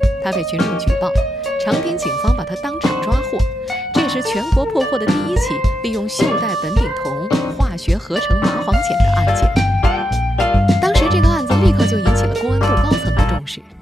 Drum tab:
CC |----------------|----------------|----------------|----------------|
HH |x-x-x-x-x-x-x-o-|x-x-x-x-x-x-x-o-|x-x-x-x-x-x-x-o-|x-x-x-x-x-x-x-o-|
SD |----o-------o---|----o-------o---|----o-------oo--|----o-------o---|
BD |o-----o-o-------|o-----o-o-------|o-----o-o-------|o-----o-o--o--o-|

CC |x---------------|----------------|
HH |-xxxx-x-x-x-xxx-|xxxxx-x-x-xxxxx-|
SD |----o-------o-o-|----o-------o---|
BD |o--o--o----o--o-|o--o--o----o--o-|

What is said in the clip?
他被群众举报，长汀警方把他当场抓获。这是全国破获的第一起利用溴代苯丙酮化学合成麻黄碱的案件。当时这个案子立刻就引起了公安部高层的重视，